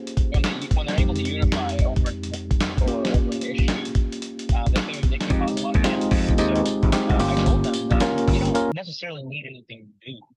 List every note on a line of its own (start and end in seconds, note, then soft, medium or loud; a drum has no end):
0.00 0.66 A#3 medium
0.00 0.67 C#4 medium
0.00 0.67 F4 medium
0.00 0.67 G4 medium
0.07 closed hi-hat medium
0.17 kick medium
0.17 closed hi-hat medium
0.34 kick medium
0.34 closed hi-hat soft
0.44 snare loud
0.44 clap medium
0.44 closed hi-hat medium
0.62 closed hi-hat soft
0.71 kick medium
0.71 closed hi-hat medium
0.88 snare medium
0.88 closed hi-hat medium
0.97 2.83 F2 medium
0.97 2.83 G#3 medium
0.97 2.83 C4 medium
0.97 2.84 D#4 medium
0.97 2.84 G4 medium
0.97 kick loud
0.97 closed hi-hat medium
1.16 closed hi-hat medium
1.25 closed hi-hat medium
1.42 kick medium
1.42 closed hi-hat soft
1.52 snare loud
1.52 clap medium
1.52 closed hi-hat medium
1.69 closed hi-hat medium
1.79 kick medium
1.79 closed hi-hat medium
1.96 kick medium
1.96 closed hi-hat soft
2.06 closed hi-hat medium
2.23 closed hi-hat medium
2.34 closed hi-hat medium
2.51 kick medium
2.51 closed hi-hat soft
2.60 snare loud
2.60 clap medium
2.60 closed hi-hat medium
2.77 kick medium
2.77 closed hi-hat medium
2.86 4.99 A#3 medium
2.86 4.99 C#4 medium
2.86 5.00 F4 medium
2.86 5.00 G4 medium
2.86 closed hi-hat medium
3.05 snare medium
3.05 closed hi-hat soft
3.14 kick loud
3.14 closed hi-hat medium
3.32 closed hi-hat medium
3.41 closed hi-hat medium
3.58 kick medium
3.58 closed hi-hat soft
3.68 snare loud
3.68 clap medium
3.68 closed hi-hat medium
3.85 closed hi-hat medium
3.95 kick medium
3.95 closed hi-hat medium
4.12 closed hi-hat soft
4.22 closed hi-hat medium
4.39 closed hi-hat soft
4.49 kick medium
4.49 closed hi-hat medium
4.66 kick medium
4.66 closed hi-hat soft
4.76 snare loud
4.76 clap medium
4.76 closed hi-hat medium
4.94 closed hi-hat medium
5.03 kick medium
5.03 closed hi-hat medium
5.21 snare medium
5.21 closed hi-hat medium
5.30 5.44 F2 loud
5.30 5.76 G#3 medium
5.30 5.76 C4 medium
5.30 5.76 D#4 medium
5.30 5.76 G4 medium
5.30 kick loud
5.30 closed hi-hat medium
5.30 tambourine medium
5.48 closed hi-hat medium
5.57 closed hi-hat medium
5.57 tambourine medium
5.74 5.82 D#2 loud
5.74 kick loud
5.74 closed hi-hat soft
5.84 6.30 G#3 medium
5.84 6.30 C4 medium
5.84 6.30 D#4 medium
5.84 6.30 F4 medium
5.84 snare loud
5.84 clap medium
5.84 closed hi-hat medium
5.84 tambourine medium
6.01 closed hi-hat medium
6.11 6.32 F2 loud
6.11 kick medium
6.11 open hi-hat medium
6.29 kick medium
6.29 closed hi-hat medium
6.38 6.60 D#2 loud
6.38 6.84 G#3 medium
6.38 6.84 C4 medium
6.38 6.84 D#4 medium
6.38 6.85 G4 medium
6.38 closed hi-hat medium
6.38 tambourine medium
6.55 closed hi-hat medium
6.66 closed hi-hat medium
6.66 tambourine medium
6.83 6.90 G#1 loud
6.83 kick medium
6.83 closed hi-hat soft
6.92 7.19 G#3 medium
6.92 7.20 C4 medium
6.92 7.20 D#4 medium
6.92 7.19 G4 medium
6.92 snare loud
6.92 clap loud
6.92 closed hi-hat medium
6.92 tambourine loud
7.09 7.17 C2 medium
7.09 kick loud
7.09 closed hi-hat medium
7.19 7.62 G1 medium
7.19 7.87 A#3 medium
7.19 7.87 C#4 medium
7.19 7.88 F4 medium
7.19 7.88 G4 loud
7.19 open hi-hat medium
7.19 tambourine medium
7.37 snare medium
7.37 closed hi-hat soft
7.46 kick loud
7.46 closed hi-hat medium
7.46 tambourine medium
7.64 closed hi-hat medium
7.73 closed hi-hat medium
7.73 tambourine medium
7.91 7.99 A#1 medium
7.91 kick loud
7.91 closed hi-hat soft
8.00 8.46 A#3 medium
8.00 8.46 C#4 medium
8.00 8.46 F4 medium
8.00 8.47 A#4 loud
8.00 snare loud
8.00 clap medium
8.00 closed hi-hat medium
8.00 tambourine medium
8.18 closed hi-hat medium
8.28 8.49 G1 loud
8.28 kick medium
8.28 open hi-hat medium
8.45 closed hi-hat medium
8.54 8.72 A#3 medium
8.54 8.72 C#4 medium
8.54 8.72 F4 medium
8.54 8.72 A#4 loud
8.54 closed hi-hat medium
8.54 tambourine medium